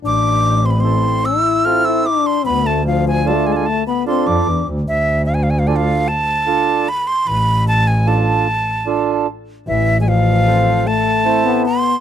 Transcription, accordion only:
X:1
M:3/4
L:1/8
Q:1/4=75
K:none
V:1 name="Accordion"
z2 [CEA] z [CEA] z | z2 [DFA] z [DFA] z | z2 [DFA] z [DFA] z | z2 [DFA] z [DFA] z |
z2 [CA] z [CEA] z |]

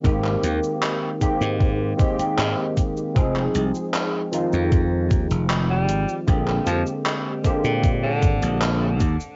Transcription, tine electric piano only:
X:1
M:4/4
L:1/8
Q:1/4=77
K:Bbmix
V:1 name="Tine electric piano"
[E,A,B,CG]3 [E,A,B,CG]2 [E,A,B,CG]3 | [F,A,CEA]3 [E,F,CEF]4- [E,F,CEF] | [D,A,B,CG]3 [D,A,B,CG]4 z |]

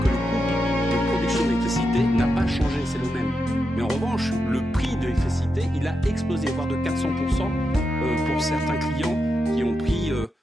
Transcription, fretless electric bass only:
X:1
M:6/8
L:1/8
Q:3/8=47
K:Fphr
V:1 name="Fretless electric bass" clef=bass
B,,,4- B,,, G,,, | F,,,4- F,,, G,,, | F,,,4- F,,, D,, | E,,4- E,, =G,,, |]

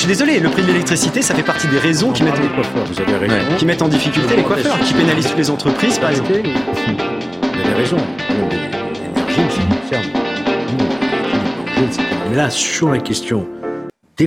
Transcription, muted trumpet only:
X:1
M:4/4
L:1/16
Q:"Swing 16ths" 1/4=138
K:Dm
V:1 name="Muted trumpet"
A z4 A A z6 G3- | G z12 z2 A | A z4 z A A z4 A A z2 | z16 |
z16 | z16 | z16 | z16 |]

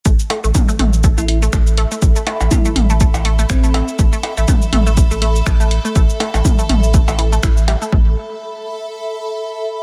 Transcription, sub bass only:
X:1
M:4/4
L:1/16
Q:"Swing 16ths" 1/4=122
K:Clyd
V:1 name="Sub bass" clef=bass
A,,, z2 A,,, z2 A,,,3 A,,,3 A,,,3 z | A,,, z2 A,,, z2 A,,,3 A,,,3 A,,,3 z | A,,, z2 A,,, z2 A,,,3 A,,,3 A,,,3 z | A,,, z2 A,,, z2 A,,,3 A,,,3 A,,,3 z |
A,,,2 z12 z2 |]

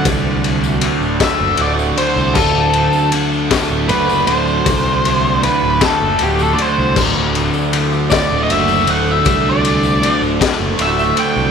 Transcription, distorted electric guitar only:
X:1
M:6/8
L:1/8
Q:3/8=52
K:Dmix
V:1 name="Distorted electric guitar" clef=bass
[D,,D,A,F]2 D, A, F D, | D,,2 D, A, F D, | D,,2 D, A, F D, | D,,2 D, A, F D, |
D,,2 D, A, F D, |]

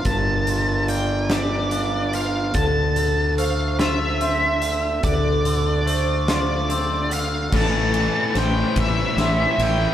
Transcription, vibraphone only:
X:1
M:6/8
L:1/8
Q:3/8=48
K:Dm
V:1 name="Vibraphone"
B2 d2 f2 | A2 c2 e2 | A2 c2 e'2 | A2 c2 e2 |]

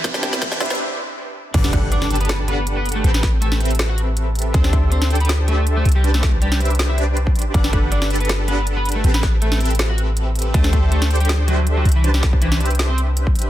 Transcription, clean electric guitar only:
X:1
M:4/4
L:1/16
Q:"Swing 16ths" 1/4=160
K:G
V:1 name="Clean electric guitar"
z [G,G]2 z [E,E]2 z8 z2 | [Dd]2 z2 [Dd]2 z [B,B]2 z [B,B]2 z [B,B] z [A,A] | z [B,B]2 z [A,A]2 z3 [Ff] z6 | [Cc]2 z2 [Cc]2 z [B,B]2 z [A,A]2 z [A,A] z [G,G] |
z [A,A]2 z [G,G]2 z3 [Ee] z6 | [Dd]2 z2 [Dd]2 z [B,B]2 z [B,B]2 z [B,B] z [A,A] | z [B,B]2 z [A,A]2 z3 [Ff] z6 | [A,A]2 z2 [A,A]2 z [G,G]2 z [F,F]2 z [F,F] z [E,E] |
z [G,G]2 z [E,E]2 z3 [Cc] z6 |]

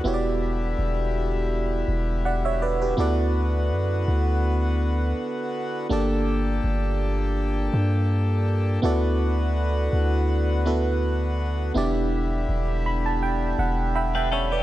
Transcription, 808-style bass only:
X:1
M:4/4
L:1/8
Q:"Swing 16ths" 1/4=82
K:D
V:1 name="808-style bass" clef=bass
E,,,2 E,,,3 E,,,3 | D,,2 F,, D,,3 z2 | G,,,2 G,,,3 G,,3 | D,,3 D,,4- D,, |
E,,,2 E,,,3 E,,,3 |]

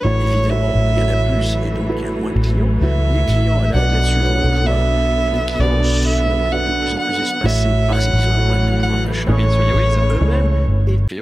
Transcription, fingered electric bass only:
X:1
M:4/4
L:1/16
Q:1/4=65
K:F#phr
V:1 name="Fingered electric bass" clef=bass
A,,,3 A,,,6- A,,, A,,,2 C,,2 A,,,2 | B,,,3 B,,,4- B,,, B,,,6 z2 | A,,,3 A,,,4- A,,, A,,,2 A,,,2 C,,2 G,,,2 |]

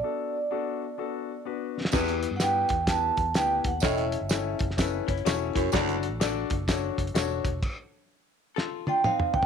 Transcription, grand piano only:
X:1
M:4/4
L:1/8
Q:"Swing" 1/4=126
K:Edor
V:1 name="Grand piano"
[B,DFA] z [B,DFA] z [B,DFA] z [B,DFB] z | [B,EGB] z [B,EGB] z [B,EGB] z [B,EGB] z | [CEAc] z [CEAc] z [CEAB] z [CEAc] z | [DFAd] z [DFAd] z [DFAc] z [DFAc] z |
z8 |]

